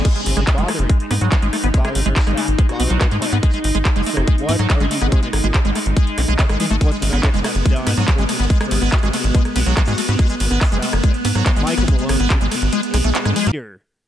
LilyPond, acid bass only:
\new Staff \with { instrumentName = "Acid bass" } { \clef bass \time 4/4 \key gis \minor \tempo 4 = 142 gis16 gis16 r16 gis16 r16 gis16 a16 r16 gis16 r16 b16 fis16 fis16 gis16 a16 b16 | gis16 gis16 r16 gis16 r16 gis16 a16 r16 gis16 r16 b16 fis16 fis16 gis16 a16 b16 | gis16 gis16 r16 gis16 r16 gis16 a16 r16 gis16 r16 b16 fis16 fis16 gis16 a16 b16 | gis16 gis16 r16 gis16 r16 gis16 a16 r16 gis8 dis'16 gis16 gis16 gis16 gis16 a16 |
gis16 gis16 r16 b16 r16 gis16 a16 r16 gis16 r16 b16 fis16 fis16 gis16 a16 b16 | gis16 gis16 r16 b16 r16 gis16 a16 r16 gis16 r16 b16 fis16 fis16 gis16 a16 b16 | gis16 gis16 r16 b16 r16 gis16 a16 r16 gis16 r16 b16 fis16 fis16 gis16 a16 b16 | gis16 gis16 r16 b16 r16 gis16 a16 r16 gis16 r16 gis16 a16 b16 gis16 gis16 b16 | }